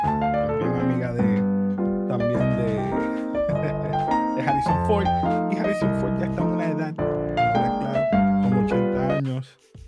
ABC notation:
X:1
M:4/4
L:1/16
Q:"Swing" 1/4=104
K:Fdor
V:1 name="Grand piano"
=a f d =A _A C z8 d2 | e2 G2 B2 d2 e2 g2 b2 a2 | =a2 g2 f2 e6 z4 | d2 f2 g2 =e2 f2 A2 =B2 _e2 |]
V:2 name="Grand piano"
D,,4 [F,CD]2 z2 [G,,=B,]4 [G,B,F]2 z2 | C,,4 [B,CE]2 z2 G,,,4 [B,CE]2 z2 | F,,4 [F,=A,E]2 z2 C,,4 [F,A,E]2 z2 | [B,,,D,]4 [A,B,D]2 z2 G,,4 [G,=B,F]2 z2 |]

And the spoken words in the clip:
que es bien amiga de también de de Harrison Ford. Y Harrison Ford ya está en una edad, vamos a hablar claro, son 80 años.